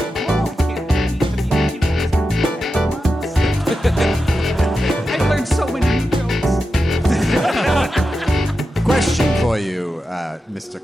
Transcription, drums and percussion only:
0.15 closed hi-hat soft
0.15 shaker medium
0.28 closed hi-hat medium
0.28 shaker medium
0.46 closed hi-hat soft
0.46 shaker medium
0.58 kick loud
0.58 closed hi-hat medium
0.58 muted conga medium
0.58 shaker medium
0.76 shaker soft
0.90 kick loud
0.90 closed hi-hat medium
0.90 muted conga soft
0.90 shaker medium
1.07 closed hi-hat medium
1.07 shaker soft
1.21 snare loud
1.21 high conga medium
1.21 shaker medium
1.38 closed hi-hat soft
1.38 shaker medium
1.51 closed hi-hat medium
1.51 high conga medium
1.51 shaker medium
1.68 closed hi-hat medium
1.68 shaker medium
1.82 kick loud
1.82 closed hi-hat medium
1.82 muted conga medium
1.82 shaker medium
1.99 closed hi-hat soft
1.99 shaker medium
2.12 kick medium
2.12 closed hi-hat medium
2.12 muted conga medium
2.12 shaker medium
2.29 closed hi-hat medium
2.29 shaker soft
2.43 snare loud
2.43 high conga medium
2.43 shaker medium
2.61 closed hi-hat soft
2.61 shaker soft
2.73 closed hi-hat medium
2.73 shaker soft
2.91 closed hi-hat soft
2.91 shaker medium
3.04 kick medium
3.04 closed hi-hat medium
3.04 muted conga medium
3.04 low conga medium
3.04 shaker medium
3.21 shaker medium
3.35 kick loud
3.35 closed hi-hat medium
3.35 shaker medium
3.52 closed hi-hat medium
3.52 shaker soft
3.66 snare loud
3.66 high conga medium
3.66 shaker medium
3.83 kick medium
3.83 closed hi-hat soft
3.83 shaker medium
3.97 closed hi-hat medium
3.97 high conga medium
3.97 shaker medium
4.13 closed hi-hat medium
4.13 shaker soft
4.27 kick loud
4.27 closed hi-hat medium
4.27 muted conga soft
4.27 shaker medium
4.44 closed hi-hat soft
4.44 shaker medium
4.57 kick loud
4.57 closed hi-hat medium
4.57 muted conga medium
4.57 shaker medium
4.74 snare soft
4.74 closed hi-hat medium
4.74 shaker medium
4.89 snare loud
4.89 high conga medium
4.89 shaker medium
5.06 shaker medium
5.20 closed hi-hat medium
5.20 shaker medium
5.37 closed hi-hat medium
5.37 shaker medium
5.50 kick loud
5.50 closed hi-hat medium
5.50 muted conga medium
5.50 shaker medium
5.67 closed hi-hat soft
5.67 shaker medium
5.81 kick medium
5.81 closed hi-hat medium
5.81 muted conga soft
5.81 shaker medium
5.99 closed hi-hat soft
5.99 shaker soft
6.13 snare loud
6.13 high conga medium
6.13 shaker medium
6.29 closed hi-hat soft
6.29 shaker medium
6.43 closed hi-hat medium
6.43 high conga medium
6.43 shaker medium
6.60 closed hi-hat medium
6.60 shaker medium
6.74 kick loud
6.74 closed hi-hat loud
6.74 muted conga medium
6.74 shaker medium
6.91 closed hi-hat soft
6.91 shaker medium
7.04 kick loud
7.04 closed hi-hat medium
7.04 muted conga medium
7.04 shaker medium
7.21 closed hi-hat medium
7.21 shaker medium
7.36 snare loud
7.36 high conga medium
7.36 shaker medium
7.53 shaker medium
7.66 open hi-hat medium
7.66 shaker medium
7.83 closed hi-hat medium
7.83 shaker medium
7.97 kick loud
7.97 closed hi-hat medium
7.97 muted conga medium
7.97 low conga medium
7.97 shaker medium
8.14 closed hi-hat soft
8.14 shaker medium
8.28 kick loud
8.28 closed hi-hat medium
8.28 shaker medium
8.45 closed hi-hat soft
8.45 shaker soft
8.58 high conga medium
8.58 shaker medium
8.76 shaker medium
8.89 snare medium
8.89 high conga medium
8.89 shaker medium
9.06 snare medium
9.06 shaker medium
9.20 snare loud
9.20 floor tom loud
9.20 crash medium
9.20 muted conga medium
9.20 shaker medium

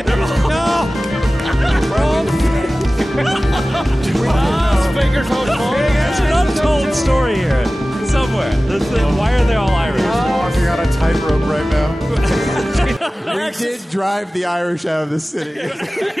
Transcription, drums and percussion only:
0.07 kick loud
0.07 closed hi-hat medium
0.36 kick medium
0.36 closed hi-hat medium
0.66 snare loud
0.66 closed hi-hat medium
0.95 snare soft
0.95 closed hi-hat medium
1.23 kick medium
1.23 closed hi-hat loud
1.41 snare soft
1.53 kick medium
1.53 closed hi-hat medium
1.69 kick medium
1.69 snare soft
1.81 snare loud
1.81 closed hi-hat medium
1.97 kick loud
2.10 open hi-hat medium
2.39 kick loud
2.39 closed hi-hat medium
2.69 closed hi-hat medium
2.85 kick medium
2.98 snare loud
2.98 closed hi-hat medium
3.27 closed hi-hat medium
3.43 kick loud
3.57 closed hi-hat loud
3.73 snare soft
3.85 kick medium
3.85 snare soft
3.85 closed hi-hat medium
4.03 snare soft
4.13 snare loud
4.13 closed hi-hat medium
4.30 kick loud
4.43 snare soft
4.43 open hi-hat medium
4.60 kick medium
4.72 kick loud
4.72 closed hi-hat loud
5.01 kick loud
5.01 closed hi-hat medium
5.31 snare loud
5.31 closed hi-hat medium
5.60 snare soft
5.60 closed hi-hat medium
5.88 kick medium
5.88 closed hi-hat loud
6.07 snare soft
6.19 kick medium
6.19 closed hi-hat medium
6.35 kick medium
6.35 snare soft
6.47 snare loud
6.47 closed hi-hat medium
6.63 kick loud
6.77 open hi-hat medium
7.06 kick loud
7.06 closed hi-hat medium
7.35 closed hi-hat medium
7.51 kick medium
7.65 snare loud
7.65 closed hi-hat medium
7.93 closed hi-hat medium
8.09 kick medium
8.23 closed hi-hat medium
8.40 snare soft
8.52 kick medium
8.52 snare soft
8.52 closed hi-hat medium
8.69 snare soft
8.79 snare loud
8.79 closed hi-hat medium
8.96 kick loud
9.09 snare soft
9.09 open hi-hat medium
9.26 kick medium
9.38 kick loud
9.38 closed hi-hat medium
9.67 kick loud
9.67 closed hi-hat medium
9.97 snare loud
9.97 closed hi-hat medium
10.26 snare soft
10.26 open hi-hat medium
10.54 kick medium
10.54 closed hi-hat loud
10.72 snare soft
10.84 kick medium
10.84 closed hi-hat medium
11.01 kick medium
11.01 snare soft
11.13 snare loud
11.13 closed hi-hat medium
11.29 kick medium
11.43 open hi-hat medium
11.72 kick loud
11.72 closed hi-hat medium
12.01 closed hi-hat medium
12.17 kick medium
12.30 snare loud
12.30 closed hi-hat medium
12.59 closed hi-hat medium
12.75 kick medium
12.88 closed hi-hat loud

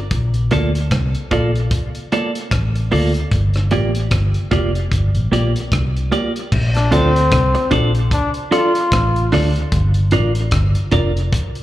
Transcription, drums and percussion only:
0.11 kick loud
0.11 closed hi-hat medium
0.34 closed hi-hat soft
0.51 closed hi-hat medium
0.75 closed hi-hat medium
0.91 kick loud
0.91 cross-stick loud
0.91 closed hi-hat medium
1.15 closed hi-hat soft
1.31 kick medium
1.31 closed hi-hat medium
1.55 closed hi-hat soft
1.71 kick loud
1.71 closed hi-hat medium
1.95 closed hi-hat soft
2.12 closed hi-hat medium
2.35 closed hi-hat medium
2.51 kick loud
2.51 cross-stick loud
2.51 closed hi-hat medium
2.75 closed hi-hat medium
2.92 open hi-hat medium
3.14 closed hi-hat medium
3.31 kick loud
3.31 closed hi-hat medium
3.54 cross-stick medium
3.54 closed hi-hat soft
3.71 closed hi-hat medium
3.95 closed hi-hat medium
4.11 kick loud
4.11 cross-stick loud
4.11 closed hi-hat medium
4.34 closed hi-hat soft
4.51 kick medium
4.51 closed hi-hat medium
4.75 closed hi-hat soft
4.92 kick loud
4.92 closed hi-hat medium
5.15 closed hi-hat soft
5.33 closed hi-hat medium
5.56 closed hi-hat medium
5.72 kick medium
5.72 cross-stick loud
5.72 closed hi-hat medium
5.96 closed hi-hat medium
6.12 closed hi-hat medium
6.36 closed hi-hat soft
6.52 kick loud
6.52 crash loud
6.74 cross-stick medium
6.74 closed hi-hat soft
6.92 closed hi-hat medium
7.16 closed hi-hat medium
7.31 kick loud
7.31 cross-stick loud
7.31 closed hi-hat medium
7.55 closed hi-hat medium
7.71 kick medium
7.71 closed hi-hat medium
7.95 closed hi-hat soft
8.11 kick loud
8.11 closed hi-hat loud
8.34 closed hi-hat soft
8.52 closed hi-hat medium
8.75 closed hi-hat medium
8.92 kick loud
8.92 cross-stick loud
8.92 closed hi-hat medium
9.16 closed hi-hat medium
9.32 cross-stick medium
9.32 open hi-hat medium
9.56 closed hi-hat medium
9.72 kick loud
9.72 closed hi-hat medium
9.94 closed hi-hat soft
10.11 closed hi-hat medium
10.35 closed hi-hat medium
10.51 kick loud
10.51 cross-stick loud
10.51 closed hi-hat medium
10.75 closed hi-hat soft
10.91 kick medium
10.91 closed hi-hat medium
11.17 closed hi-hat soft
11.33 kick loud
11.33 closed hi-hat medium
11.55 closed hi-hat soft

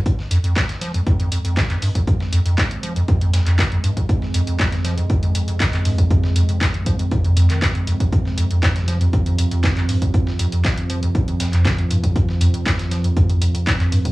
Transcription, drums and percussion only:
0.06 kick loud
0.06 closed hi-hat medium
0.19 snare soft
0.31 closed hi-hat medium
0.31 open hi-hat loud
0.44 closed hi-hat medium
0.56 kick loud
0.56 snare loud
0.56 clap loud
0.56 closed hi-hat medium
0.69 snare medium
0.69 closed hi-hat medium
0.81 snare soft
0.81 closed hi-hat medium
0.81 open hi-hat medium
0.94 closed hi-hat medium
1.07 kick loud
1.07 closed hi-hat medium
1.20 closed hi-hat medium
1.32 closed hi-hat medium
1.32 open hi-hat loud
1.45 closed hi-hat soft
1.45 closed hi-hat medium
1.57 kick loud
1.57 snare loud
1.57 clap loud
1.57 closed hi-hat medium
1.70 clap soft
1.70 closed hi-hat soft
1.82 open hi-hat medium
1.95 kick medium
1.95 closed hi-hat medium
2.07 kick loud
2.07 closed hi-hat medium
2.20 snare medium
2.33 closed hi-hat medium
2.33 open hi-hat loud
2.46 closed hi-hat soft
2.46 closed hi-hat medium
2.58 kick loud
2.58 snare loud
2.58 clap loud
2.58 closed hi-hat medium
2.71 closed hi-hat medium
2.83 closed hi-hat medium
2.83 open hi-hat medium
2.96 closed hi-hat medium
3.08 kick loud
3.08 closed hi-hat medium
3.21 closed hi-hat medium
3.33 snare loud
3.33 closed hi-hat medium
3.33 open hi-hat loud
3.46 clap soft
3.46 closed hi-hat soft
3.46 closed hi-hat medium
3.59 kick loud
3.59 snare loud
3.59 clap loud
3.59 closed hi-hat medium
3.72 closed hi-hat soft
3.84 closed hi-hat medium
3.84 open hi-hat medium
3.97 kick medium
3.97 closed hi-hat medium
4.09 kick loud
4.09 closed hi-hat medium
4.22 snare soft
4.34 closed hi-hat medium
4.34 open hi-hat loud
4.47 closed hi-hat medium
4.59 kick loud
4.59 snare loud
4.59 clap loud
4.59 closed hi-hat medium
4.72 snare medium
4.72 closed hi-hat soft
4.85 snare soft
4.85 closed hi-hat medium
4.85 open hi-hat medium
4.98 closed hi-hat medium
5.10 kick loud
5.10 closed hi-hat medium
5.23 closed hi-hat medium
5.35 closed hi-hat medium
5.35 open hi-hat loud
5.48 closed hi-hat soft
5.48 closed hi-hat medium
5.60 kick loud
5.60 snare loud
5.60 clap loud
5.60 closed hi-hat medium
5.73 clap soft
5.73 closed hi-hat soft
5.85 open hi-hat loud
5.85 open hi-hat medium
5.98 kick medium
5.98 closed hi-hat medium
6.11 kick loud
6.11 closed hi-hat medium
6.24 snare medium
6.36 closed hi-hat medium
6.36 open hi-hat loud
6.49 closed hi-hat soft
6.49 closed hi-hat medium
6.61 kick loud
6.61 snare loud
6.61 clap loud
6.61 closed hi-hat medium
6.74 closed hi-hat soft
6.86 kick medium
6.86 closed hi-hat medium
6.86 open hi-hat medium
6.99 closed hi-hat medium
7.11 kick loud
7.11 closed hi-hat medium
7.25 closed hi-hat soft
7.37 closed hi-hat medium
7.37 open hi-hat loud
7.50 clap soft
7.50 closed hi-hat soft
7.50 closed hi-hat medium
7.62 kick loud
7.62 snare loud
7.62 clap loud
7.62 closed hi-hat medium
7.75 closed hi-hat soft
7.87 closed hi-hat medium
7.87 open hi-hat medium
8.00 kick medium
8.00 closed hi-hat medium
8.12 kick loud
8.12 closed hi-hat medium
8.25 snare soft
8.38 closed hi-hat medium
8.38 open hi-hat loud
8.51 closed hi-hat medium
8.63 kick loud
8.63 snare loud
8.63 clap loud
8.63 closed hi-hat medium
8.76 snare medium
8.76 closed hi-hat soft
8.88 snare soft
8.88 closed hi-hat medium
8.88 open hi-hat medium
9.01 closed hi-hat medium
9.13 kick loud
9.13 closed hi-hat medium
9.26 closed hi-hat medium
9.38 closed hi-hat medium
9.38 open hi-hat loud
9.51 closed hi-hat soft
9.51 closed hi-hat medium
9.63 kick loud
9.63 snare loud
9.63 clap loud
9.63 closed hi-hat medium
9.77 clap soft
9.77 closed hi-hat soft
9.89 open hi-hat medium
10.02 kick medium
10.02 closed hi-hat medium
10.14 kick loud
10.14 closed hi-hat medium
10.27 snare medium
10.39 closed hi-hat medium
10.39 open hi-hat loud
10.52 closed hi-hat soft
10.52 closed hi-hat medium
10.65 kick loud
10.65 snare loud
10.65 clap loud
10.65 closed hi-hat medium
10.78 closed hi-hat soft
10.90 closed hi-hat medium
10.90 open hi-hat medium
11.03 closed hi-hat medium
11.15 kick loud
11.15 closed hi-hat medium
11.28 closed hi-hat medium
11.40 snare loud
11.40 closed hi-hat medium
11.40 open hi-hat loud
11.53 clap soft
11.53 closed hi-hat soft
11.53 closed hi-hat medium
11.65 kick loud
11.65 snare loud
11.65 clap loud
11.65 closed hi-hat medium
11.79 closed hi-hat soft
11.91 closed hi-hat medium
11.91 open hi-hat medium
12.04 kick medium
12.04 closed hi-hat medium
12.16 kick loud
12.16 closed hi-hat medium
12.29 snare soft
12.41 closed hi-hat medium
12.41 open hi-hat loud
12.54 closed hi-hat medium
12.66 kick loud
12.66 snare loud
12.66 clap loud
12.66 closed hi-hat medium
12.79 snare medium
12.79 closed hi-hat medium
12.91 snare medium
12.91 closed hi-hat medium
12.91 open hi-hat medium
13.04 closed hi-hat medium
13.17 kick loud
13.17 closed hi-hat medium
13.29 closed hi-hat medium
13.42 closed hi-hat medium
13.42 open hi-hat loud
13.55 closed hi-hat soft
13.55 closed hi-hat medium
13.67 kick loud
13.67 snare loud
13.67 clap loud
13.67 closed hi-hat medium
13.80 clap soft
13.80 closed hi-hat soft
13.92 open hi-hat medium
14.05 kick medium
14.05 closed hi-hat medium

